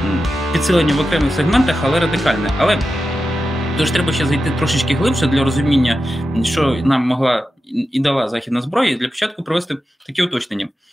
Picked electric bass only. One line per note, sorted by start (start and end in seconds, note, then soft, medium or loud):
0.00 0.22 E1 medium
0.24 0.84 D2 medium
0.89 1.19 G1 medium
1.21 1.51 F#1 medium
1.53 1.82 E1 medium
1.84 2.45 A1 medium
2.48 2.79 G1 medium
2.81 6.84 E1 medium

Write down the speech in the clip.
підсилення в окремих сегментах, але радикальне. Але Тож треба ще зайти трошечки глибше для розуміння, що нам могла і дала західна зброя, і для початку провести такі уточнення.